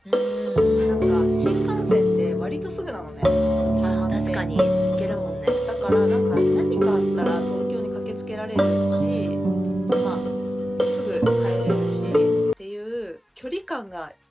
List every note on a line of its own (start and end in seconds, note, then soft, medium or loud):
0.13 0.57 B4 medium
0.56 3.18 D2 medium
0.56 0.77 A4 medium
1.00 2.74 A2 soft
1.00 1.46 F#4 medium
1.43 3.17 D3 soft
1.43 1.91 G4 medium
1.89 3.63 F#3 soft
1.89 2.75 A4 medium
3.22 5.85 D2 medium
3.22 4.58 C#5 medium
3.66 5.40 A2 soft
4.12 5.85 D3 soft
4.56 5.85 F#3 medium
4.56 5.49 C#5 medium
5.47 5.87 B4 medium
5.88 8.51 G2 medium
5.88 6.36 A4 medium
6.33 8.07 D3 soft
6.33 6.56 F#4 medium
6.77 8.51 G3 soft
6.81 7.25 G4 medium
7.22 8.96 B3 soft
7.26 8.09 B4 medium
8.56 11.18 G2 medium
8.56 9.87 D5 medium
9.00 10.74 D3 soft
9.45 11.18 F#3 soft
9.89 11.19 B3 soft
9.89 10.79 B4 medium
10.80 11.20 B4 medium
11.22 12.53 A#2 medium
11.26 11.45 A#4 medium
11.67 12.53 F3 soft
11.67 12.14 G4 medium
12.11 12.53 D4 soft
12.11 12.34 A4 medium